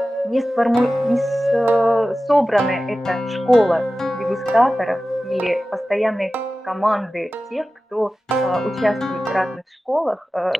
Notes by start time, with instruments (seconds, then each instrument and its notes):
Already playing: shamisen A#3, shakuhachi C#5
0.32 shakuhachi C5
0.74 koto C#3, shamisen G3
0.78 shakuhachi C5
1.14 shakuhachi C#5
1.68 shamisen A#3
2.58 koto C3, shamisen C4, shakuhachi C5
3.05 koto G3
3.53 shamisen A#3, koto C4
3.99 koto C#4
4.46 shamisen G3, koto G4
5.40 shamisen A#3
6.34 shamisen C4
7.33 shamisen A#3
8.29 koto C3, shamisen C4, shakuhachi C5
8.54 koto G3
8.77 koto C4
9.01 koto C#4
9.25 shamisen A#3, koto G4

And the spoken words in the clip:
не, сформу... не с... Э, собрана эта школа дегустаторов или постоянной команды тех, кто участвует в разных школах, в